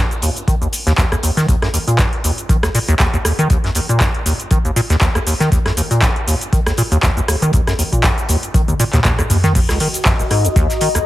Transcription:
0.11 closed hi-hat, shaker
0.22 D#2, closed hi-hat, open hi-hat, shaker
0.36 closed hi-hat, shaker
0.48 D#3, kick, closed hi-hat, shaker
0.62 D#2, closed hi-hat, shaker
0.73 closed hi-hat, open hi-hat, shaker
0.87 D#2, snare, closed hi-hat, shaker
0.98 D#2, kick, snare, clap, closed hi-hat, shaker
1.12 D#2, cross-stick, closed hi-hat, shaker
1.23 D#2, closed hi-hat, open hi-hat, shaker
1.37 D#3, snare, closed hi-hat, shaker
1.48 D#2, kick, closed hi-hat, shaker
1.62 F#2, cross-stick, snare, closed hi-hat
1.74 D#2, closed hi-hat, open hi-hat, shaker
1.88 A#2, closed hi-hat, shaker
1.99 F#2, kick, snare, clap, closed hi-hat, shaker
2.13 closed hi-hat
2.24 D#2, closed hi-hat, open hi-hat, shaker
2.38 closed hi-hat, shaker
2.49 D#3, kick, closed hi-hat, shaker
2.63 D#2, cross-stick, snare, closed hi-hat, shaker
2.75 A#2, closed hi-hat, open hi-hat, shaker
2.88 D#2, closed hi-hat, shaker
3.00 D#2, kick, snare, clap, closed hi-hat, shaker
3.14 D#2, closed hi-hat, shaker
3.25 D#2, cross-stick, closed hi-hat, open hi-hat, shaker
3.39 D#3, closed hi-hat, shaker
3.50 D#2, kick, closed hi-hat, shaker
3.64 F#2, snare, closed hi-hat
3.75 D#2, closed hi-hat, open hi-hat, shaker
3.89 A#2, closed hi-hat, shaker
4.00 F#2, kick, snare, clap, closed hi-hat, shaker
4.14 closed hi-hat
4.26 D#2, closed hi-hat, open hi-hat, shaker
4.40 closed hi-hat, shaker
4.51 D#3, kick, closed hi-hat, shaker
4.65 D#2, closed hi-hat, shaker
4.76 A#2, closed hi-hat, open hi-hat, shaker
4.90 D#2, snare, closed hi-hat, shaker
5.01 D#2, kick, snare, clap, closed hi-hat, shaker
5.15 D#2, cross-stick, closed hi-hat, shaker
5.27 D#2, closed hi-hat, open hi-hat, shaker
5.40 D#3, snare, closed hi-hat, shaker
5.52 D#2, kick, closed hi-hat, shaker
5.66 F#2, cross-stick, snare, closed hi-hat
5.77 D#2, closed hi-hat, open hi-hat, shaker
5.91 A#2, closed hi-hat, shaker
6.02 F#2, kick, snare, clap, closed hi-hat, shaker
6.16 closed hi-hat
6.27 D#2, closed hi-hat, open hi-hat, shaker
6.41 closed hi-hat, shaker
6.53 D#3, kick, closed hi-hat, shaker
6.66 D#2, cross-stick, snare, closed hi-hat, shaker
6.77 A#2, closed hi-hat, open hi-hat, shaker
6.91 D#2, closed hi-hat, shaker
7.03 D#2, kick, snare, clap, closed hi-hat, shaker
7.17 D#2, closed hi-hat, shaker
7.28 D#2, cross-stick, closed hi-hat, open hi-hat, shaker
7.42 D#3, closed hi-hat, shaker
7.53 D#2, kick, closed hi-hat, shaker
7.67 F#2, cross-stick, snare, closed hi-hat, shaker
7.79 D#2, closed hi-hat, open hi-hat, shaker
7.93 A#2, kick, closed hi-hat, shaker
8.04 F#2, kick, snare, clap, closed hi-hat, shaker
8.18 closed hi-hat, shaker
8.29 D#2, closed hi-hat, open hi-hat, shaker
8.43 closed hi-hat, shaker
8.54 D#3, kick, closed hi-hat, high tom, shaker
8.68 D#2, closed hi-hat, high tom, shaker
8.79 A#2, closed hi-hat, open hi-hat, shaker
8.93 D#2, snare, clap, closed hi-hat, mid tom, shaker
9.04 D#2, kick, snare, clap, closed hi-hat, mid tom, shaker
9.19 D#2, cross-stick, closed hi-hat, shaker
9.30 D#2, closed hi-hat, mid tom, open hi-hat, shaker
9.44 D#3, snare, closed hi-hat, mid tom, shaker
9.55 D#2 F#4, kick, closed hi-hat, crash, shaker
9.69 C#2 D#5, cross-stick, snare, closed hi-hat, shaker
9.80 D#3, closed hi-hat, open hi-hat
9.94 closed hi-hat, shaker
10.05 F#2, kick, snare, clap, closed hi-hat, shaker
10.19 D#1 A#5, closed hi-hat, shaker
10.30 G#2, cross-stick, closed hi-hat, open hi-hat
10.45 D#2, closed hi-hat, shaker
10.56 D#2, kick, closed hi-hat, shaker
10.70 snare, closed hi-hat, shaker
10.81 D#3, closed hi-hat, open hi-hat
10.95 D#2, cross-stick, closed hi-hat, shaker

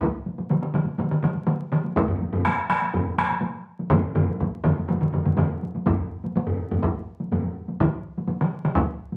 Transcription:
0.01 taiko, taiko high
0.26 taiko high
0.38 taiko high
0.50 taiko mid, taiko high
0.62 taiko mid
0.74 taiko mid, taiko high
0.85 taiko high
0.98 taiko mid, taiko high
1.11 taiko mid
1.22 taiko mid, taiko high
1.35 taiko high
1.46 taiko mid, taiko high
1.72 taiko mid
1.84 taiko high
1.96 taiko, taiko high
2.08 taiko low-mid
2.21 taiko high
2.33 taiko low-mid, taiko high
2.45 taiko rim, taiko high
2.69 taiko rim, taiko high
2.82 taiko high
2.94 taiko low-mid, taiko high
3.18 taiko rim, taiko high
3.31 taiko high
3.42 taiko high
3.80 taiko high
3.90 taiko, taiko low-mid, taiko mid, taiko high
4.15 taiko low-mid, taiko mid, taiko high
4.28 taiko high
4.40 taiko, taiko high
4.63 taiko, taiko low-mid, taiko mid, taiko high
4.78 taiko high
4.88 taiko low-mid, taiko mid, taiko high
5.01 taiko low-mid, taiko mid
5.13 taiko low-mid, taiko mid
5.26 taiko low-mid, taiko mid, taiko high
5.37 taiko low-mid, taiko mid, taiko high
5.62 taiko high
5.75 taiko high
5.86 taiko, taiko low-mid, taiko high
6.24 taiko high
6.36 taiko high
6.47 taiko low-mid
6.71 taiko low-mid, taiko high
6.83 taiko, taiko high
7.21 taiko high
7.32 taiko low-mid, taiko high
7.44 taiko high
7.68 taiko high
7.80 taiko, taiko mid, taiko high
8.17 taiko high
8.29 taiko high
8.41 taiko mid
8.64 taiko mid, taiko high
8.76 taiko, taiko high
9.12 taiko high

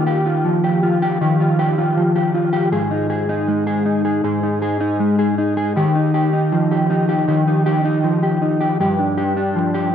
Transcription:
Already playing: D#3 A#3 F4
0.07 G4
0.26 F4
0.44 F3
0.64 G4
0.83 F4
1.02 G4
1.21 D#3 G4
1.40 F4
1.59 G4
1.78 F4
1.97 F3
2.16 G4
2.34 F4
2.53 G4
2.72 G#2 G#4
2.91 D#4
3.10 G#4
3.29 D#4
3.48 G#3
3.67 G#4
3.86 D#4
4.05 G#4
4.24 G#2 G#4
4.43 D#4
4.62 G#4
4.81 D#4
5.00 G#3
5.19 G#4
5.38 D#4
5.57 G#4
5.76 D#3 G4
5.95 D#4
6.14 G4
6.33 D#4
6.52 F3
6.71 G4
6.90 D#4
7.09 G4
7.28 D#3 G4
7.47 D#4
7.66 G4
7.84 D#4
8.04 F3
8.23 G4
8.42 D#4
8.61 G4
8.80 G2 G4
8.99 D4
9.18 G4
9.37 D4
9.55 F3
9.74 G4

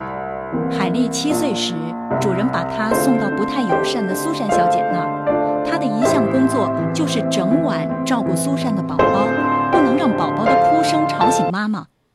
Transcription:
Already playing: C2 D5 F#5 A5
0.52 E3 A#3 C4
1.30 A#1 A#2
2.10 C2 C3
2.91 D2 D3 C4 F4 A4 C5
3.32 D3
3.69 A3 G4 C5 G5
4.11 D3
4.49 A3 F4 A4 C5 F5
4.90 D3
5.27 A3 D4 F4 D5
5.66 D3
6.02 A1 A2 E4 G4 C5 E5
6.42 C4
6.78 E3
7.15 C4
7.51 E3
7.89 C4
8.26 E3
8.61 C4
8.99 D1 D2 C4 F4 A4 C5
9.37 D3
9.73 F3 G4 C5 G5
10.11 D3
10.46 F3 F4 A4 C5 F5
10.85 D3
11.21 F3 A4 F5 A5

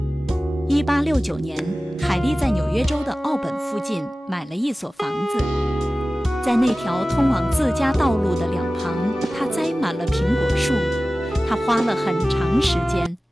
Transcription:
Already playing: C#2 C#3 B3 D#4 F#4
0.28 D#2 D#3 C#4 F4 F#4, kick, closed hi-hat
0.70 closed hi-hat
1.14 kick, closed hi-hat
1.56 D#3 F#3 C#4 F4, finger snap, closed hi-hat
1.99 C#2 F4, closed hi-hat
2.41 C#2, kick, closed hi-hat
2.46 D#4
2.79 D#4
2.84 C#4, kick, crash
5.00 G#4
5.39 C#2 C#3 B3 D#4 E4 F#4 B4 F#5 D#6, kick, crash
5.81 closed hi-hat
6.25 F#4, kick, closed hi-hat
6.67 C#3 B3 E4 F#4 D#5, snare, closed hi-hat
7.09 B1, closed hi-hat
7.52 D#2 D#4, kick, closed hi-hat
7.93 E2 E3 G3 B3 D4 F#4 G4 A4 A5 D6, kick, closed hi-hat
8.36 closed hi-hat
8.79 closed hi-hat
9.21 E3 D4 F#4 G4 A#4, snare, closed hi-hat
9.31 C#4 B4
9.41 B3
9.50 A3
9.60 B3
9.64 G2, closed hi-hat
10.07 C#2, kick, closed hi-hat
10.12 B4
10.49 D2 D3 C4 E4 F4 G4 E5 A5 E6, kick, closed hi-hat
10.92 closed hi-hat
11.31 G#4, closed hi-hat
11.35 A4, kick
11.77 D3 C4 E4 F4 G4, snare, closed hi-hat
12.20 C2, closed hi-hat
12.24 G4
12.63 B1, kick, closed hi-hat
12.68 F4

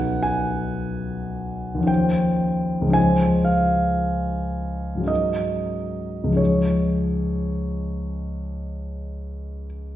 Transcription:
Already playing: B1 F#3 C#4 D#4 B4 F#5
0.23 G#5
1.75 D#2 F3
1.81 C#4 D#4
1.87 C5 G5
2.82 C#2 F3
2.87 C#4 D#4
2.93 C5 G#5
3.45 F5
4.95 G#2 F#3
5.01 C#4 D#4
5.06 A#4 D#5
6.24 C#2 F3
6.30 C#4 D#4
6.36 G#4 C#5

